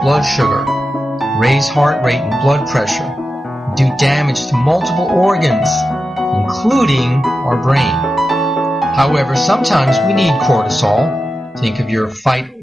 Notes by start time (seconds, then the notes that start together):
0.02 F#5
0.14 C#2 G#5
0.40 C#3 C#4 E4 C#6
0.67 C#3 C#4 E4 B5
0.94 C#3 C#4 E4
1.21 A2 A5
1.47 E3 C#4 E4 G#5
1.76 E3 C#4 E4 F#5
1.91 D#5
2.04 E3 C#4 E4 E5
2.31 B2 A5
2.60 E3 B3 E4
2.88 E3 B3 E4 G#5
3.17 E3 B3 E4
3.44 B2
3.73 F#3 B3 D#4
3.90 A5
3.99 F#3 B3 D#4 G#5
4.08 F#5
4.17 G#5
4.27 F#3 B3 D#4
4.54 E2 B5
4.81 G#3 B3 E4 A5
4.96 F#5
5.09 G#3 B3 E4 G#5
5.23 F#5
5.36 G#3 B3 E4 D#5
5.50 E5
5.62 D#2 F#5
5.90 F#3 B3 F#4
6.16 F#3 B3 F#4 F#5
6.44 F#3 B3 F#4
6.71 E2 C#6
6.97 E3 B3 G#4
7.24 E3 B3 G#4 B5
7.51 E3 B3 G#4
7.76 E2 A5
8.03 E3 C#4 A4
8.17 B5
8.29 E3 C#4 A4 A5
8.56 E3 C#4 A4
8.82 E2 G#5
9.08 E3 B3 B4
9.34 E3 B3 B4 F#5
9.61 E3 B3 B4
9.87 A2 E5
10.15 E3 C#4 A4
10.28 A5
10.41 B2 F#5
10.69 D#3 B3 A4
10.84 D#5
10.97 E3 B3 G#4 E5
11.55 B2